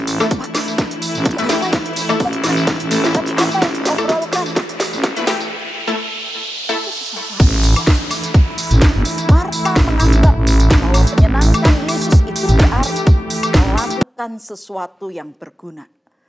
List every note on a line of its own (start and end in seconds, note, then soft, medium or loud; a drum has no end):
0.00 0.18 A1 loud
0.00 5.47 E3 medium
0.00 5.47 A3 medium
0.00 5.47 E4 medium
0.00 riser medium
0.07 open hi-hat loud
0.07 tambourine medium
0.20 0.27 A3 loud
0.20 0.27 E4 medium
0.20 0.27 A4 loud
0.20 snare soft
0.20 tambourine soft
0.20 high woodblock medium
0.31 kick loud
0.31 closed hi-hat medium
0.31 tambourine soft
0.44 closed hi-hat medium
0.55 snare medium
0.55 open hi-hat loud
0.55 tambourine medium
0.55 high woodblock medium
0.68 tambourine soft
0.78 kick loud
0.78 snare medium
0.78 closed hi-hat medium
0.78 tambourine soft
0.91 closed hi-hat medium
1.02 open hi-hat loud
1.02 tambourine medium
1.15 1.36 A1 medium
1.15 tambourine soft
1.25 kick loud
1.25 closed hi-hat medium
1.25 tambourine soft
1.38 1.47 G1 loud
1.38 1.47 A3 loud
1.38 1.47 E4 medium
1.38 1.47 B4 loud
1.38 closed hi-hat medium
1.49 1.57 A3 loud
1.49 1.57 E4 medium
1.49 1.57 G4 loud
1.49 snare medium
1.49 open hi-hat loud
1.49 tambourine medium
1.62 tambourine soft
1.73 kick loud
1.73 snare medium
1.73 closed hi-hat medium
1.73 tambourine soft
1.86 closed hi-hat medium
1.96 open hi-hat loud
1.96 tambourine medium
2.09 2.16 A3 medium
2.09 2.16 E4 medium
2.09 2.16 A4 medium
2.09 tambourine soft
2.09 high woodblock medium
2.20 2.42 A1 loud
2.20 kick loud
2.20 open hi-hat medium
2.20 tambourine soft
2.33 closed hi-hat medium
2.44 2.78 A1 loud
2.44 snare medium
2.44 open hi-hat loud
2.44 tambourine medium
2.44 high woodblock medium
2.57 tambourine soft
2.67 kick loud
2.67 snare medium
2.67 closed hi-hat medium
2.67 tambourine soft
2.80 3.13 A1 loud
2.80 closed hi-hat medium
2.91 2.99 A3 medium
2.91 2.99 E4 medium
2.91 2.99 A4 medium
2.91 open hi-hat loud
2.91 tambourine medium
3.04 snare medium
3.04 tambourine soft
3.15 3.49 A1 loud
3.15 kick loud
3.15 closed hi-hat medium
3.15 tambourine soft
3.27 closed hi-hat medium
3.38 snare medium
3.38 open hi-hat loud
3.38 tambourine medium
3.38 high woodblock medium
3.51 tambourine soft
3.62 3.96 A1 loud
3.62 kick loud
3.62 snare medium
3.62 closed hi-hat medium
3.62 tambourine soft
3.75 closed hi-hat medium
3.85 snare medium
3.85 open hi-hat loud
3.85 tambourine medium
3.98 4.05 A3 loud
3.98 4.05 E4 medium
3.98 4.05 A4 loud
3.98 tambourine soft
3.98 high woodblock medium
4.09 kick loud
4.09 snare medium
4.09 closed hi-hat medium
4.09 tambourine soft
4.22 closed hi-hat medium
4.33 snare medium
4.33 open hi-hat loud
4.33 tambourine medium
4.33 high woodblock medium
4.46 tambourine soft
4.56 kick loud
4.56 snare medium
4.56 closed hi-hat medium
4.56 tambourine soft
4.69 closed hi-hat medium
4.80 snare medium
4.80 open hi-hat loud
4.80 tambourine medium
4.93 5.14 A1 loud
4.93 tambourine soft
5.04 kick loud
5.04 snare medium
5.04 closed hi-hat medium
5.04 tambourine soft
5.16 5.25 G1 loud
5.16 5.25 A3 loud
5.16 5.25 E4 medium
5.16 5.25 B4 loud
5.16 closed hi-hat medium
5.27 5.35 A3 loud
5.27 5.35 E4 medium
5.27 5.35 G4 loud
5.27 snare medium
5.27 open hi-hat loud
5.27 tambourine medium
5.40 tambourine soft
5.87 5.94 A3 medium
5.87 5.94 E4 medium
5.87 5.94 A4 medium
6.69 6.77 A3 medium
6.69 6.76 E4 medium
6.69 6.77 A4 loud
7.40 7.74 A1 loud
7.40 14.03 E3 medium
7.40 14.03 A3 medium
7.40 11.16 E4 medium
7.40 kick loud
7.40 closed hi-hat medium
7.40 crash loud
7.40 tambourine soft
7.40 downlifter medium
7.63 open hi-hat loud
7.63 tambourine medium
7.76 closed hi-hat medium
7.76 tambourine soft
7.76 high woodblock medium
7.87 kick loud
7.87 snare loud
7.87 closed hi-hat medium
7.87 tambourine soft
8.11 open hi-hat loud
8.11 tambourine medium
8.11 high woodblock medium
8.24 closed hi-hat medium
8.24 tambourine soft
8.34 kick loud
8.34 closed hi-hat medium
8.34 tambourine soft
8.58 open hi-hat loud
8.58 tambourine medium
8.71 8.92 A1 medium
8.71 closed hi-hat medium
8.71 tambourine soft
8.81 kick loud
8.81 snare loud
8.81 closed hi-hat medium
8.81 tambourine soft
8.94 9.03 G1 loud
9.05 open hi-hat loud
9.05 tambourine medium
9.18 closed hi-hat medium
9.18 tambourine soft
9.29 kick loud
9.29 closed hi-hat medium
9.29 tambourine soft
9.52 open hi-hat loud
9.52 tambourine medium
9.65 closed hi-hat medium
9.65 tambourine soft
9.65 high woodblock medium
9.76 9.98 A1 loud
9.76 kick loud
9.76 snare loud
9.76 open hi-hat medium
9.76 tambourine soft
9.99 10.34 A1 loud
9.99 open hi-hat loud
9.99 tambourine medium
9.99 high woodblock medium
10.13 closed hi-hat medium
10.13 tambourine soft
10.23 kick loud
10.23 closed hi-hat medium
10.23 tambourine soft
10.36 10.69 A1 medium
10.47 open hi-hat loud
10.47 tambourine medium
10.60 closed hi-hat medium
10.60 tambourine soft
10.70 11.05 A1 medium
10.70 kick loud
10.70 snare loud
10.70 closed hi-hat medium
10.70 tambourine soft
10.94 open hi-hat loud
10.94 tambourine medium
10.94 high woodblock medium
11.07 closed hi-hat medium
11.07 tambourine soft
11.18 11.52 A1 loud
11.18 14.03 G4 medium
11.18 kick loud
11.18 closed hi-hat medium
11.18 tambourine soft
11.41 open hi-hat loud
11.41 tambourine medium
11.54 closed hi-hat medium
11.54 tambourine soft
11.54 high woodblock medium
11.65 kick loud
11.65 snare loud
11.65 closed hi-hat medium
11.65 tambourine soft
11.88 open hi-hat loud
11.88 tambourine medium
11.88 high woodblock medium
12.01 closed hi-hat medium
12.01 tambourine soft
12.12 kick loud
12.12 closed hi-hat medium
12.12 tambourine soft
12.36 open hi-hat loud
12.36 tambourine medium
12.49 12.70 A1 loud
12.49 closed hi-hat medium
12.49 tambourine soft
12.59 kick loud
12.59 snare loud
12.59 closed hi-hat medium
12.59 tambourine soft
12.72 12.81 G1 loud
12.83 open hi-hat loud
12.83 tambourine medium
12.96 closed hi-hat medium
12.96 tambourine soft
13.07 kick loud
13.07 closed hi-hat medium
13.07 tambourine soft
13.30 open hi-hat loud
13.30 tambourine medium
13.43 closed hi-hat medium
13.43 tambourine soft
13.43 high woodblock medium
13.54 13.76 A1 loud
13.54 kick loud
13.54 snare loud
13.54 open hi-hat medium
13.54 tambourine soft
13.77 open hi-hat loud
13.77 tambourine medium
13.77 high woodblock medium
13.90 closed hi-hat medium
13.90 tambourine soft